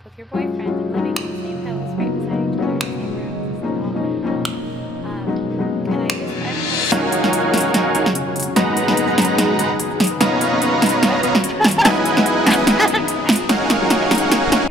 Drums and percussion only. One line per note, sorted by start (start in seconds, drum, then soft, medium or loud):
1.16 finger snap medium
2.81 finger snap medium
4.45 finger snap medium
6.10 finger snap medium
6.92 snare soft
6.92 closed hi-hat medium
7.12 closed hi-hat medium
7.24 snare soft
7.33 closed hi-hat medium
7.54 snare soft
7.54 closed hi-hat soft
7.57 closed hi-hat medium
7.60 closed hi-hat medium
7.74 snare soft
7.74 closed hi-hat medium
7.95 closed hi-hat medium
8.06 snare soft
8.15 closed hi-hat medium
8.36 closed hi-hat soft
8.40 closed hi-hat medium
8.43 closed hi-hat medium
8.56 snare soft
8.56 closed hi-hat medium
8.77 closed hi-hat medium
8.88 snare soft
8.97 closed hi-hat medium
9.18 snare medium
9.18 closed hi-hat soft
9.22 closed hi-hat medium
9.25 closed hi-hat medium
9.38 snare medium
9.38 closed hi-hat medium
9.59 closed hi-hat medium
9.80 closed hi-hat medium
10.00 snare medium
10.00 closed hi-hat soft
10.04 closed hi-hat medium
10.07 closed hi-hat medium
10.21 snare medium
10.21 closed hi-hat medium
10.41 closed hi-hat medium
10.62 closed hi-hat medium
10.82 snare medium
10.82 closed hi-hat soft
10.86 closed hi-hat medium
10.89 closed hi-hat medium
11.03 snare medium
11.03 closed hi-hat medium
11.23 closed hi-hat medium
11.35 snare medium
11.44 closed hi-hat medium
11.64 snare medium
11.64 closed hi-hat soft
11.68 closed hi-hat medium
11.71 closed hi-hat medium
11.85 snare medium
11.85 closed hi-hat medium
12.05 closed hi-hat medium
12.17 snare medium
12.26 closed hi-hat medium
12.47 snare medium
12.47 closed hi-hat soft
12.50 closed hi-hat medium
12.53 closed hi-hat medium
12.67 snare medium
12.67 closed hi-hat medium
12.88 closed hi-hat medium
13.08 closed hi-hat medium
13.29 snare medium
13.29 closed hi-hat soft
13.33 closed hi-hat medium
13.36 closed hi-hat medium
13.49 snare medium
13.49 closed hi-hat medium
13.70 snare medium
13.70 closed hi-hat medium
13.90 snare medium
13.90 closed hi-hat medium
14.11 snare medium
14.11 closed hi-hat soft
14.15 closed hi-hat medium
14.18 closed hi-hat medium
14.32 snare medium
14.32 closed hi-hat medium
14.52 snare medium
14.52 closed hi-hat medium